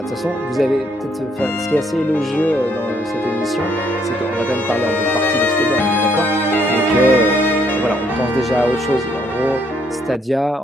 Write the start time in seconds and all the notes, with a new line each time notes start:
Already playing: G#2 G4 G#4 A#4 C5
0.13 F4 C5
0.35 G#4
0.56 D#4
0.77 C5
0.98 C4 G#4
1.19 D#4
1.37 G#2 F5
1.58 C5
1.76 A#4 D#5
1.95 C5
2.14 G#4 C#5
2.33 G4
2.50 F4 C5
2.71 G#4
2.88 D#4 G#4
3.05 C5
3.24 G#4
3.41 D#4
3.59 G2 A#4
3.77 C#5
3.95 C5
4.13 C#5
4.33 A#4 C#5
4.50 G#4
4.69 D#4 C#5 D#5
4.86 A#4
5.05 D#4 G4
5.22 C#5
5.41 F4 A#4
5.58 D#4
5.78 G#2 D#4 G#5
5.96 C5
6.14 A#4 G5
6.33 C5
6.51 G#4 F5
6.72 G4
6.89 C#2 D#5
7.09 A#4
7.29 G#4
7.49 A#4
7.67 F4 C#5
7.89 D#4
8.09 D#2 G4 A#4
8.29 A#4
8.49 G#4
8.69 A#4
8.89 G4
9.09 F4
9.29 G4 A#4
9.50 G4
9.70 D#4 F4
9.90 A#4
10.10 D#4 G4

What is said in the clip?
toute façon, vous avez peut-être ce qui est assez élogieux dans cette émission, c'est qu'on a quand même parlé en bonne partie de Stadia, on est bien d'accord, mais que voilà, on pense déjà à autre chose. Et en gros, Stadia,